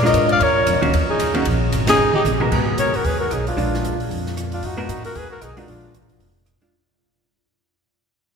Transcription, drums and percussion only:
0.05 snare
0.14 hi-hat pedal, ride
0.29 ride
0.40 ride
0.67 hi-hat pedal, ride
0.82 ride
0.93 ride
1.19 hi-hat pedal, ride
1.34 ride
1.45 ride
1.72 hi-hat pedal, ride
1.87 snare, ride
2.13 high tom
2.25 hi-hat pedal, high tom
2.40 mid tom
2.51 kick, crash
2.78 closed hi-hat
2.94 open hi-hat
3.04 open hi-hat
3.31 cross-stick, closed hi-hat
3.47 open hi-hat
3.58 open hi-hat
3.74 snare
3.85 closed hi-hat
4.00 open hi-hat
4.11 open hi-hat
4.26 snare
4.37 cross-stick, closed hi-hat
4.52 open hi-hat
4.63 open hi-hat
4.89 closed hi-hat
5.04 open hi-hat
5.15 open hi-hat
5.41 cross-stick, closed hi-hat
5.57 open hi-hat
5.68 open hi-hat
5.94 closed hi-hat
6.09 open hi-hat
6.20 open hi-hat
6.46 cross-stick, closed hi-hat
6.61 open hi-hat

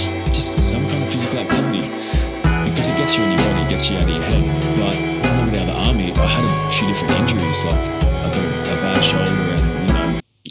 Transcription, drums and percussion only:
0.26 kick, ride
0.58 kick, ride
0.89 ride
1.21 snare, ride
1.51 snare, ride
1.83 ride
2.13 kick, snare, ride
2.44 kick, ride
2.76 ride
3.08 ride
3.38 snare, ride
3.70 ride
4.00 kick, ride
4.31 kick, ride
4.62 ride
4.92 ride
5.23 snare, ride
5.53 ride
5.84 kick, snare, ride
6.15 kick, ride
6.47 ride
6.77 ride
7.08 snare, ride
7.39 ride
7.70 kick, ride
8.01 kick, ride
8.33 ride
8.65 snare, ride
8.95 snare, ride
9.26 ride
9.57 kick, snare, ride
9.88 kick, ride

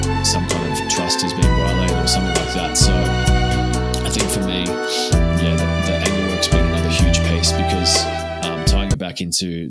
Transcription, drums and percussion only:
0.03 closed hi-hat
0.49 snare, closed hi-hat
0.97 closed hi-hat
1.42 kick, closed hi-hat, shaker
1.67 shaker
1.88 closed hi-hat, shaker
2.13 shaker
2.35 snare, closed hi-hat, shaker
2.57 shaker
2.81 kick, closed hi-hat
3.05 shaker
3.26 kick, closed hi-hat, shaker
3.51 snare, shaker
3.73 closed hi-hat, shaker
3.96 shaker
4.19 snare, closed hi-hat, shaker
4.42 shaker
4.66 closed hi-hat, shaker
4.89 shaker
5.12 kick, closed hi-hat, shaker
5.37 shaker
5.58 closed hi-hat, shaker
5.83 shaker
6.06 snare, closed hi-hat, shaker
6.29 shaker
6.52 kick, closed hi-hat
6.77 shaker
6.99 kick, closed hi-hat, shaker
7.24 snare, shaker
7.46 closed hi-hat, shaker
7.71 shaker
7.94 snare, closed hi-hat, shaker
8.19 shaker
8.43 closed hi-hat, shaker
8.67 kick, shaker
8.91 kick, closed hi-hat

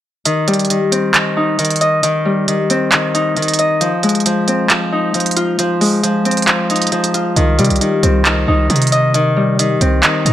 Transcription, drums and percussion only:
0.25 closed hi-hat
0.48 closed hi-hat
0.54 closed hi-hat
0.59 closed hi-hat
0.65 closed hi-hat
0.70 closed hi-hat
0.92 closed hi-hat
1.14 clap, closed hi-hat
1.59 closed hi-hat
1.65 closed hi-hat
1.71 closed hi-hat
1.76 closed hi-hat
1.81 closed hi-hat
2.03 closed hi-hat
2.48 closed hi-hat
2.70 closed hi-hat
2.92 clap, closed hi-hat
3.15 closed hi-hat
3.37 closed hi-hat
3.42 closed hi-hat
3.48 closed hi-hat
3.54 closed hi-hat
3.59 closed hi-hat
3.81 closed hi-hat
4.03 closed hi-hat
4.09 closed hi-hat
4.15 closed hi-hat
4.20 closed hi-hat
4.26 closed hi-hat
4.48 closed hi-hat
4.70 clap, closed hi-hat
5.14 closed hi-hat
5.20 closed hi-hat
5.26 closed hi-hat
5.31 closed hi-hat
5.37 closed hi-hat
5.59 closed hi-hat
5.81 open hi-hat
6.04 closed hi-hat
6.25 closed hi-hat
6.31 closed hi-hat
6.37 closed hi-hat
6.42 closed hi-hat
6.48 clap, closed hi-hat
6.70 closed hi-hat
6.76 closed hi-hat
6.82 closed hi-hat
6.87 closed hi-hat
6.92 closed hi-hat
7.04 closed hi-hat
7.14 closed hi-hat
7.36 closed hi-hat
7.59 closed hi-hat
7.65 closed hi-hat
7.70 closed hi-hat
7.76 closed hi-hat
7.81 closed hi-hat
8.03 closed hi-hat
8.25 clap, closed hi-hat
8.70 closed hi-hat
8.76 closed hi-hat
8.82 closed hi-hat
8.87 closed hi-hat
8.92 closed hi-hat
9.14 closed hi-hat
9.59 closed hi-hat
9.81 closed hi-hat
10.03 clap, closed hi-hat
10.26 closed hi-hat

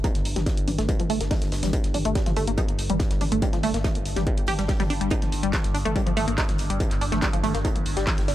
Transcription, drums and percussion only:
0.04 kick, closed hi-hat, mid tom
0.15 snare, closed hi-hat
0.25 closed hi-hat, open hi-hat
0.36 snare, closed hi-hat, mid tom
0.46 kick, snare, closed hi-hat
0.57 closed hi-hat
0.68 closed hi-hat, open hi-hat, mid tom
0.78 snare, closed hi-hat
0.89 kick, closed hi-hat
1.00 closed hi-hat, mid tom
1.10 closed hi-hat, open hi-hat
1.21 snare, closed hi-hat
1.31 kick, snare, closed hi-hat, open hi-hat, mid tom
1.42 snare, closed hi-hat
1.52 snare, closed hi-hat, open hi-hat
1.63 snare, closed hi-hat, mid tom
1.73 kick, closed hi-hat
1.84 snare, closed hi-hat
1.94 closed hi-hat, open hi-hat, mid tom
2.05 closed hi-hat
2.15 kick, snare, closed hi-hat
2.26 snare, closed hi-hat, mid tom
2.36 closed hi-hat, open hi-hat
2.47 closed hi-hat
2.58 kick, closed hi-hat, mid tom
2.68 closed hi-hat
2.79 closed hi-hat, open hi-hat
2.90 closed hi-hat, mid tom
3.00 kick, snare, closed hi-hat
3.10 snare, closed hi-hat
3.21 snare, closed hi-hat, open hi-hat, mid tom
3.32 closed hi-hat
3.42 kick, closed hi-hat
3.53 snare, closed hi-hat, mid tom
3.63 closed hi-hat, open hi-hat
3.74 snare, closed hi-hat
3.84 kick, snare, closed hi-hat, mid tom
3.95 closed hi-hat
4.05 closed hi-hat, open hi-hat
4.16 snare, closed hi-hat, mid tom
4.27 kick, closed hi-hat
4.38 closed hi-hat
4.47 closed hi-hat, open hi-hat, mid tom
4.59 snare, closed hi-hat
4.68 kick, snare, closed hi-hat, open hi-hat
4.79 snare, closed hi-hat, mid tom
4.90 closed hi-hat, open hi-hat
5.01 closed hi-hat
5.10 kick, closed hi-hat
5.22 snare, closed hi-hat, mid tom
5.32 closed hi-hat, open hi-hat
5.43 closed hi-hat
5.53 kick, snare, clap, closed hi-hat, mid tom
5.64 snare, closed hi-hat
5.75 closed hi-hat, open hi-hat
5.86 closed hi-hat, mid tom
5.96 kick, closed hi-hat
6.07 closed hi-hat
6.17 closed hi-hat, open hi-hat, mid tom
6.28 closed hi-hat
6.38 kick, snare, clap, closed hi-hat
6.49 snare, closed hi-hat, mid tom
6.58 snare, closed hi-hat, open hi-hat
6.70 closed hi-hat
6.80 kick, closed hi-hat, mid tom
6.91 snare, clap, closed hi-hat
7.01 closed hi-hat, open hi-hat
7.12 snare, closed hi-hat, mid tom
7.22 kick, snare, clap, closed hi-hat
7.33 closed hi-hat
7.44 closed hi-hat, open hi-hat, mid tom
7.54 snare, closed hi-hat
7.65 kick, closed hi-hat
7.76 closed hi-hat, mid tom
7.86 closed hi-hat, open hi-hat
7.97 snare, closed hi-hat
8.07 kick, snare, clap, closed hi-hat, open hi-hat, mid tom
8.18 snare, closed hi-hat
8.28 snare, closed hi-hat, open hi-hat

